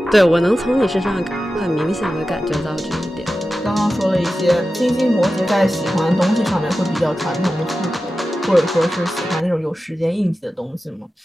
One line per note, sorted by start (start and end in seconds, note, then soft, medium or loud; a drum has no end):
0.00 0.54 A#3 medium
0.00 0.54 C#4 medium
0.00 2.50 D#4 medium
0.00 0.54 F4 medium
0.00 0.54 F#4 medium
0.00 0.54 G#4 loud
0.00 2.50 G#4 medium
0.00 2.50 C#5 medium
0.00 2.50 F5 medium
0.00 2.50 A#5 medium
0.00 2.55 D#6 medium
0.07 clap loud
0.32 0.39 C#5 medium
0.46 0.54 F4 medium
0.57 1.28 A#3 medium
0.57 1.28 C#4 medium
0.57 0.67 F4 medium
0.57 1.28 F4 medium
0.57 1.28 F#4 medium
0.57 1.28 G#4 medium
0.81 0.85 F#4 medium
0.81 clap medium
1.06 clap loud
1.31 2.51 A#3 loud
1.31 2.51 C#4 medium
1.31 2.51 F4 medium
1.31 2.51 F#4 medium
1.31 2.51 G#4 loud
1.55 1.59 G#4 medium
1.69 1.72 A#4 medium
1.80 clap medium
2.04 clap loud
2.29 2.36 C#5 medium
2.43 2.51 F4 medium
2.53 6.43 G#3 medium
2.53 6.43 B3 medium
2.53 3.25 D#4 medium
2.53 3.25 F#4 medium
2.53 3.25 A#4 medium
2.53 3.25 B4 medium
2.53 9.40 C#5 medium
2.53 3.25 C#5 medium
2.53 6.43 D#5 medium
2.53 9.40 A#5 medium
2.53 clap soft
2.53 closed hi-hat medium
2.53 high conga medium
2.78 2.82 G#4 medium
2.78 open hi-hat loud
2.92 clap soft
2.92 closed hi-hat medium
2.92 high conga medium
3.03 closed hi-hat medium
3.27 4.48 D#4 medium
3.27 4.48 F#4 medium
3.27 4.48 A#4 medium
3.27 4.48 B4 medium
3.27 4.48 C#5 loud
3.27 clap medium
3.27 open hi-hat loud
3.27 high conga medium
3.41 closed hi-hat medium
3.52 3.56 A#4 medium
3.52 clap medium
3.52 closed hi-hat medium
3.65 3.69 B4 medium
3.65 low conga medium
3.76 open hi-hat loud
3.76 high conga medium
3.90 closed hi-hat medium
3.90 low conga medium
4.01 closed hi-hat medium
4.15 high conga medium
4.26 4.32 C#5 medium
4.26 clap medium
4.26 open hi-hat loud
4.39 4.47 F#4 medium
4.39 closed hi-hat medium
4.50 5.21 D#4 medium
4.50 5.21 F#4 medium
4.50 4.60 F#4 medium
4.50 5.21 A#4 medium
4.50 5.21 B4 medium
4.50 5.21 C#5 medium
4.50 clap medium
4.50 closed hi-hat medium
4.50 high conga medium
4.75 4.79 G#4 medium
4.75 open hi-hat loud
4.89 closed hi-hat medium
4.89 high conga medium
4.99 closed hi-hat medium
5.23 6.44 D#4 medium
5.23 6.44 F#4 medium
5.23 6.44 A#4 medium
5.23 6.44 B4 medium
5.23 6.44 C#5 loud
5.23 clap medium
5.23 open hi-hat loud
5.23 high conga loud
5.38 closed hi-hat medium
5.49 5.53 A#4 medium
5.49 clap medium
5.49 closed hi-hat medium
5.62 5.66 B4 medium
5.62 low conga medium
5.73 open hi-hat loud
5.73 high conga medium
5.87 clap medium
5.87 closed hi-hat medium
5.87 low conga medium
5.98 closed hi-hat medium
6.11 high conga medium
6.22 6.29 C#5 medium
6.22 clap medium
6.22 open hi-hat loud
6.36 6.44 F#4 medium
6.36 closed hi-hat medium
6.46 7.18 A#3 medium
6.46 7.18 C#4 medium
6.46 9.40 D#4 medium
6.46 6.57 F4 medium
6.46 7.18 F4 medium
6.46 7.18 F#4 medium
6.46 9.40 G#4 medium
6.46 7.18 G#4 medium
6.46 9.40 F5 medium
6.46 kick loud
6.46 clap medium
6.46 closed hi-hat medium
6.46 high conga loud
6.72 6.76 F#4 medium
6.72 clap medium
6.72 open hi-hat loud
6.85 closed hi-hat medium
6.85 high conga medium
6.96 kick loud
6.96 clap medium
6.96 closed hi-hat medium
7.21 8.41 A#3 loud
7.21 8.41 C#4 medium
7.21 8.41 F4 medium
7.21 8.41 F#4 medium
7.21 8.41 G#4 loud
7.21 clap medium
7.21 open hi-hat loud
7.21 high conga loud
7.34 closed hi-hat medium
7.45 7.49 G#4 medium
7.45 kick loud
7.45 clap medium
7.45 closed hi-hat medium
7.59 7.62 A#4 medium
7.59 low conga medium
7.69 clap medium
7.69 open hi-hat loud
7.69 high conga medium
7.84 closed hi-hat medium
7.84 low conga loud
7.94 kick loud
7.94 clap medium
7.94 closed hi-hat medium
8.08 high conga medium
8.19 8.26 C#5 medium
8.19 clap medium
8.19 open hi-hat loud
8.33 8.41 F4 medium
8.33 closed hi-hat medium
8.43 9.15 A#3 medium
8.43 9.15 C#4 medium
8.43 9.15 F4 medium
8.43 8.54 F4 medium
8.43 9.15 F#4 medium
8.43 9.15 G#4 loud
8.43 kick loud
8.43 clap medium
8.43 closed hi-hat medium
8.43 high conga medium
8.58 clap medium
8.58 open hi-hat medium
8.68 8.72 F#4 medium
8.68 clap medium
8.68 open hi-hat loud
8.82 clap medium
8.82 closed hi-hat medium
8.82 high conga medium
8.93 kick loud
8.93 clap medium
8.93 closed hi-hat medium
9.07 clap medium
9.17 9.40 A#3 loud
9.17 9.40 C#4 medium
9.17 9.40 F4 medium
9.17 9.40 F#4 medium
9.17 9.40 G#4 loud
9.17 clap loud
9.17 open hi-hat loud
9.17 high conga loud
9.31 clap medium
9.31 closed hi-hat medium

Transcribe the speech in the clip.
对我能从你身上很明显的感觉到这一点。刚刚说了一些金星摩羯在喜欢的东西上面会比较传统和复古，或者说是喜欢那种有时间印记的东西吗？